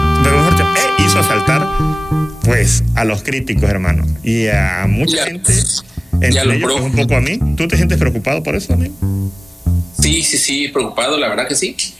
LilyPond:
<<
  \new Staff \with { instrumentName = "Tenor saxophone" } { \time 4/4 \key bes \dorian \tempo 4 = 93 g'2.~ g'8 r8 | r1 | r1 | r1 | }
  \new Staff \with { instrumentName = "Picked electric bass" } { \clef bass \time 4/4 \key bes \dorian ees,8. f,16 r8 g,8 r16 ees16 r16 ees16 r16 ees16 r16 a,,16 | bes,,8. r8. des,16 r16 ees,8 r8 des,16 r16 a,,16 r16 | r8 bes,,16 r8. f,8 bes,16 r8 bes,16 bes,,16 r16 d,16 r16 | ees,8. r8. f,16 r16 g,8 r8 f,16 r16 d,16 r16 | }
>>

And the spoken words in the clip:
pero mejor dicho, e hizo saltar, pues, a los críticos, hermano. Y a mucha Ya. gente Entre ellos, pues, un poco a mí. ¿Tú te sientes preocupado por eso, amigo? Sí, sí, sí, preocupado, la verdad que sí.